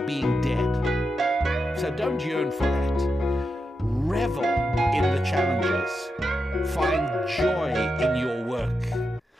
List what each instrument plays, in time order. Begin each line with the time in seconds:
Already playing: ukulele F#4 A#4
0.00 ukulele D#4
0.22 upright bass B1, ukulele D#4 F#4 G#4 B4
0.56 ukulele D#4 F#4 B4
0.82 ukulele D#4 F#4 G#4 B4, resonator guitar played with a steel bar G#4
0.86 resonator guitar played with a steel bar B4
1.18 resonator guitar played with a steel bar C#5 F5
1.40 upright bass D#2
1.45 resonator guitar played with a steel bar B4 D#5
1.75 ukulele D#4 F#4 B4
2.00 ukulele D#4 F#4 G#4 B4
2.34 ukulele D#4 F#4 B4
2.60 upright bass C#2, ukulele C#4 F4 G#4 B4, resonator guitar played with a steel bar G#4 C#5
2.94 ukulele C#4 F4 B4
3.19 ukulele C#4 F4 G#4 B4
3.80 upright bass G#1
4.13 ukulele C#4 F4 B4
4.39 ukulele C#4 F4 G#4 B4
4.43 resonator guitar played with a steel bar C#5 F5
4.57 upright bass B2
4.73 upright bass A#2, ukulele C#4 F4 B4
4.77 resonator guitar played with a steel bar F5 G#5
4.86 upright bass G#2
4.98 upright bass F#2, ukulele F#4 A#4 C#5
5.03 resonator guitar played with a steel bar C#5 F#5
5.33 ukulele F4 F#4 C#5
5.37 resonator guitar played with a steel bar C#5 F5
5.59 ukulele F4 F#4 A#4 C#5, resonator guitar played with a steel bar A#4
5.63 resonator guitar played with a steel bar D#5
6.19 upright bass C#2, resonator guitar played with a steel bar A#4 C#5
6.52 ukulele F4 F#4 C#5
6.78 ukulele F4 F#4 A#4 C#5
6.82 resonator guitar played with a steel bar C#5 F5
7.12 ukulele F4 F#4 C#5
7.38 upright bass D#2, ukulele F#4 A#4 D#5 F#5, resonator guitar played with a steel bar D#5
7.42 resonator guitar played with a steel bar A#4
7.72 ukulele F#4 A#4 F#5, resonator guitar played with a steel bar A#4 C#5
7.98 ukulele F#4 A#4 D#5 F#5
8.02 resonator guitar played with a steel bar A#4 D#5
8.59 upright bass A#1
8.92 ukulele F#4 A#4 F#5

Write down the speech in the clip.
being dead. So don't yearn for that. Revel in the challenges. Find joy in your work.